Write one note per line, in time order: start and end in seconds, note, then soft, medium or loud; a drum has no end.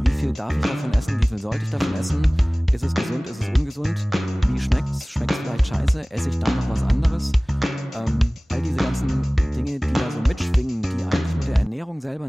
0.06 0.30 D2 loud
0.06 kick loud
0.06 closed hi-hat medium
0.21 closed hi-hat soft
0.35 closed hi-hat medium
0.50 0.62 D2 medium
0.50 closed hi-hat soft
0.64 0.88 D3 loud
0.64 snare loud
0.64 clap loud
0.79 closed hi-hat medium
0.94 kick medium
0.94 closed hi-hat medium
1.08 1.20 G#2 medium
1.08 closed hi-hat medium
1.22 kick loud
1.22 closed hi-hat medium
1.37 closed hi-hat medium
1.51 1.76 A2 medium
1.51 closed hi-hat medium
1.67 closed hi-hat medium
1.81 2.05 F#2 loud
1.81 snare loud
1.81 clap medium
1.96 closed hi-hat medium
2.09 2.34 D#2 medium
2.09 closed hi-hat medium
2.24 kick loud
2.24 closed hi-hat medium
2.39 2.63 E2 loud
2.39 kick loud
2.39 closed hi-hat medium
2.54 closed hi-hat soft
2.68 kick loud
2.68 closed hi-hat medium
2.82 2.95 E2 medium
2.82 closed hi-hat medium
2.97 3.21 E3 loud
2.97 snare loud
2.97 clap loud
3.12 closed hi-hat medium
3.26 closed hi-hat medium
3.41 3.53 G2 medium
3.41 closed hi-hat medium
3.55 kick loud
3.55 closed hi-hat medium
3.70 closed hi-hat medium
3.84 4.09 G#2 medium
3.84 closed hi-hat medium
3.99 closed hi-hat medium
4.13 4.38 F#2 medium
4.13 snare loud
4.13 clap medium
4.28 closed hi-hat medium
4.42 4.67 C2 medium
4.42 kick medium
4.42 closed hi-hat medium
4.57 closed hi-hat soft
4.72 4.96 C#2 loud
4.72 kick loud
4.72 closed hi-hat medium
4.86 closed hi-hat soft
5.01 closed hi-hat medium
5.16 5.28 C#2 medium
5.16 closed hi-hat medium
5.30 5.54 C#3 loud
5.30 snare loud
5.30 clap loud
5.45 closed hi-hat medium
5.59 kick loud
5.59 closed hi-hat medium
5.73 5.86 C#2 medium
5.73 closed hi-hat medium
5.88 kick loud
5.88 closed hi-hat medium
6.03 closed hi-hat medium
6.17 6.42 E2 loud
6.17 closed hi-hat medium
6.32 closed hi-hat medium
6.47 6.71 B1 medium
6.47 snare loud
6.47 clap loud
6.61 closed hi-hat medium
6.76 7.00 C2 medium
6.76 closed hi-hat medium
6.90 kick loud
6.90 closed hi-hat medium
7.05 7.29 C#2 loud
7.05 kick loud
7.05 closed hi-hat medium
7.19 closed hi-hat soft
7.34 kick loud
7.34 closed hi-hat medium
7.49 7.61 C#2 medium
7.49 closed hi-hat soft
7.63 7.87 C#3 loud
7.63 snare loud
7.63 clap loud
7.78 closed hi-hat medium
7.92 closed hi-hat medium
8.07 8.19 C#2 medium
8.07 closed hi-hat medium
8.21 kick loud
8.21 closed hi-hat medium
8.36 closed hi-hat medium
8.50 8.75 E2 medium
8.50 closed hi-hat medium
8.65 closed hi-hat medium
8.80 9.04 B1 medium
8.80 snare loud
8.80 clap loud
8.94 closed hi-hat medium
9.09 9.33 C#2 medium
9.09 closed hi-hat medium
9.23 closed hi-hat medium
9.38 9.62 D2 loud
9.38 kick loud
9.38 closed hi-hat loud
9.52 closed hi-hat soft
9.67 closed hi-hat medium
9.82 9.98 D2 medium
9.82 closed hi-hat soft
9.96 10.21 D3 loud
9.96 snare loud
9.96 clap loud
10.11 closed hi-hat medium
10.25 kick medium
10.25 closed hi-hat medium
10.40 10.52 F2 medium
10.40 closed hi-hat medium
10.54 kick loud
10.54 closed hi-hat medium
10.69 closed hi-hat medium
10.83 11.08 F#2 medium
10.83 closed hi-hat medium
10.98 closed hi-hat medium
11.13 11.42 E2 medium
11.13 snare loud
11.13 clap medium
11.27 closed hi-hat medium
11.42 11.66 C2 medium
11.42 closed hi-hat medium
11.56 kick loud
11.56 closed hi-hat medium